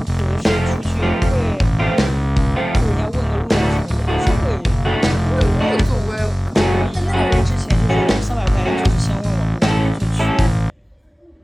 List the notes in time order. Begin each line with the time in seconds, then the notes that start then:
0.07 F1, open hi-hat
0.45 F1 F3 A3 C4 F4, snare, open hi-hat
0.83 F1, open hi-hat
1.02 F3 A3 C4 F4
1.22 F1, kick, open hi-hat
1.60 A1, muted clean electric guitar stroke, kick, open hi-hat
1.79 F3 A3 C4 F4
1.98 C#2, snare, open hi-hat
2.37 kick, open hi-hat
2.56 F3 A3 C4 F4
2.75 D1, kick, open hi-hat
3.13 D1, open hi-hat
3.50 D1 A2 D3 A3 F#4, snare, open hi-hat
3.88 D1, open hi-hat
4.08 A2 D3 A3 F#4
4.27 D1, kick, open hi-hat
4.65 F#1, muted clean electric guitar stroke, kick, open hi-hat
4.85 A2 D3 A3 F#4
5.03 F1, snare, open hi-hat
5.41 kick, open hi-hat
5.61 A2 D3 A3 F#4
5.79 F#1, kick, open hi-hat
6.18 F#1, open hi-hat
6.56 F#1 F#3 A3 C#4 F#4, snare, open hi-hat
6.94 F#1, open hi-hat
7.13 F#3 A3 C#4 F#4
7.32 F#1, kick, open hi-hat
7.70 A1, muted clean electric guitar stroke, kick, open hi-hat
7.90 F#3 A3 C#4 F#4
8.09 G#1, snare, open hi-hat
8.47 kick, open hi-hat
8.66 F#3 A3 C#4 F#4
8.85 A1, kick, open hi-hat
9.24 A1, open hi-hat
9.62 A1 A3 C#4 E4 A4, snare, open hi-hat
10.00 A1, open hi-hat
10.19 A3 C#4 E4 A4
10.39 A1, kick, open hi-hat